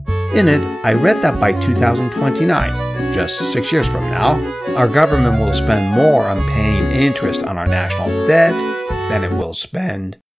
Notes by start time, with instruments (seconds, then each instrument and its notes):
0.07 upright bass F#2, violin A4, accordion C#5
0.30 violin G#4, accordion B4
0.48 steel-string acoustic guitar A3 C#4 F#4 G#4, violin F#4, accordion A4
0.89 violin C#4, accordion G#4
0.93 steel-string acoustic guitar A3 C#4 F#4 G#4
1.30 violin C#4, accordion F#4
1.34 upright bass F#2
1.53 violin C#4, accordion F4
1.73 steel-string acoustic guitar A3 C#4 F#4 G#4, violin C#4, accordion F#4
1.96 violin F4, accordion G#4
2.13 steel-string acoustic guitar A3 C#4 F#4 G#4, violin F#4
2.17 accordion A4
2.34 violin A4, accordion C#5
2.54 violin D5, accordion F#5
2.59 upright bass B1
2.76 violin B4, accordion D5
2.95 steel-string acoustic guitar D4, violin F#4, accordion C#5
3.00 steel-string acoustic guitar C#4 F#4 B4
3.37 steel-string acoustic guitar C#4 D4 F#4 B4, violin F#4, accordion B4
3.54 violin G#4, accordion B4
3.63 violin G#4, accordion B4
3.78 violin F#4, accordion A4
3.83 upright bass B1
4.00 violin F4, accordion G#4
4.21 violin F#4, steel-string acoustic guitar F#4, accordion A4
4.26 steel-string acoustic guitar C#4 D4 B4
4.45 violin G#4, accordion B4
4.64 steel-string acoustic guitar C#4 D4, violin F#4, accordion C#5
4.68 steel-string acoustic guitar F#4 B4
4.89 violin A4, accordion C#5
5.05 violin C#5
5.10 upright bass C#2, accordion F#5
5.28 violin C#5
5.32 accordion F5
5.50 steel-string acoustic guitar A3 C#4 F#4, violin C#5, accordion F#5
5.54 steel-string acoustic guitar A4
5.73 violin F5, accordion G#5
5.92 steel-string acoustic guitar A3 C#4, violin C#5, accordion F#5
5.97 steel-string acoustic guitar F#4 A4
6.17 violin B4, accordion D5
6.37 upright bass C#2, violin G#4, accordion C#5
6.79 steel-string acoustic guitar B3 C#4 F4 G#4
7.21 steel-string acoustic guitar B3 C#4 F4 G#4
7.66 upright bass F#2, violin C#5, accordion F#5
7.90 violin B4, accordion D5
8.05 steel-string acoustic guitar A3 C#4 F#4 A4, violin A4, accordion C#5
8.47 steel-string acoustic guitar A3 C#4 F#4 A4, violin F#4, accordion B4
8.89 upright bass F#2, violin F#4, accordion A4
9.30 steel-string acoustic guitar A3 C#4 F#4 A4, violin C#4, accordion F#4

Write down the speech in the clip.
In it, I read that by 2029, just six years from now, our government will spend more on paying interest on our national debt than it will spend